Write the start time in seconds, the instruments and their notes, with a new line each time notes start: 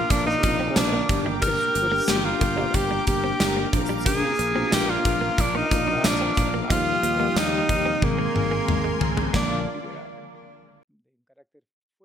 Already playing: tine electric piano A#3 D4 F4, tenor saxophone F4, analog synth pad A#4 F5 D6
0.10 fretless electric bass A#1, tenor saxophone D4, kick, closed hi-hat
0.27 clean electric guitar A#3, tenor saxophone D#4
0.43 fretless electric bass A#1, tine electric piano A#3 F4 D5, muted clean electric guitar stroke, kick, closed hi-hat
0.60 clean electric guitar C4
0.76 fretless electric bass A#1, tenor saxophone D4, snare, closed hi-hat, tambourine
0.93 clean electric guitar A#3
1.09 fretless electric bass G1, tine electric piano A#3 D4 G4, analog synth pad A#4 G5, muted clean electric guitar stroke, kick, closed hi-hat
1.26 clean electric guitar G3
1.42 clean electric guitar G3, tenor saxophone A#4, kick, closed hi-hat
1.75 fretless electric bass G1, muted clean electric guitar stroke, closed hi-hat
1.92 clean electric guitar A#3, tine electric piano A#3 D4 G4
2.08 fretless electric bass G1, clean electric guitar A#3, tenor saxophone G4, snare, closed hi-hat, tambourine
2.25 tenor saxophone F4
2.41 fretless electric bass G1, muted clean electric guitar stroke, kick, closed hi-hat
2.58 clean electric guitar G3
2.74 fretless electric bass G1, tenor saxophone G4, kick, closed hi-hat
2.91 clean electric guitar G3
3.07 fretless electric bass G1, tine electric piano A#3 D4 G4, tenor saxophone G4, muted clean electric guitar stroke, kick, closed hi-hat
3.24 clean electric guitar C4
3.40 fretless electric bass G1, snare, closed hi-hat, tambourine
3.57 clean electric guitar A#3
3.73 fretless electric bass A#1, tine electric piano A#3 D4 F4, analog synth pad F5, muted clean electric guitar stroke, kick, closed hi-hat
3.89 clean electric guitar G3
4.06 clean electric guitar A#3, tenor saxophone G#4, kick, closed hi-hat
4.39 fretless electric bass A#1, muted clean electric guitar stroke, closed hi-hat
4.55 tine electric piano A#3 D4 F4, clean electric guitar C4
4.72 fretless electric bass A#1, clean electric guitar D4, tenor saxophone G4, snare, closed hi-hat, tambourine
4.90 tenor saxophone F4
5.05 fretless electric bass A#1, muted clean electric guitar stroke, kick, closed hi-hat
5.21 clean electric guitar A#3
5.38 fretless electric bass A#1, tenor saxophone D4, kick, closed hi-hat
5.55 clean electric guitar A#3, tenor saxophone D#4
5.71 fretless electric bass A#1, tine electric piano A#3 F4 D5, muted clean electric guitar stroke, kick, closed hi-hat
5.88 clean electric guitar D4
6.04 fretless electric bass A#1, tenor saxophone D4, snare, closed hi-hat, tambourine
6.21 clean electric guitar C4
6.37 fretless electric bass A#1, muted clean electric guitar stroke, kick, closed hi-hat
6.54 clean electric guitar A#3
6.70 fretless electric bass D#2, tine electric piano F3 G3 A#3 D#4 G4, clean electric guitar D#4, tenor saxophone F4, analog synth pad G4 D#6, kick, closed hi-hat
7.03 fretless electric bass D#2, muted clean electric guitar stroke, closed hi-hat
7.19 tine electric piano F3 G3 A#3 D#4 G4, clean electric guitar A#3
7.36 fretless electric bass D#2, clean electric guitar D4, tenor saxophone D#4, snare, closed hi-hat, tambourine
7.69 fretless electric bass D#2, muted clean electric guitar stroke, kick, closed hi-hat
7.86 clean electric guitar C4
8.01 fretless electric bass G#1, tine electric piano D#3 G#3 A#3 C4 G#4, tenor saxophone A#3, analog synth pad A#4 G#5 C6, kick, high tom
8.19 clean electric guitar A#3
8.34 fretless electric bass G#1, tine electric piano D#3 G#3 A#3 C4 G#4, muted clean electric guitar stroke, mid tom
8.51 clean electric guitar A#3
8.68 fretless electric bass G#1, mid tom
8.84 clean electric guitar G#3
9.01 fretless electric bass G#1, muted clean electric guitar stroke, floor tom
9.17 clean electric guitar G#3, floor tom
9.33 fretless electric bass A#1, tine electric piano D3 F3 A#3 F4, clean electric guitar A#3, analog synth pad A#3 F4 D5, tenor saxophone D4, kick, snare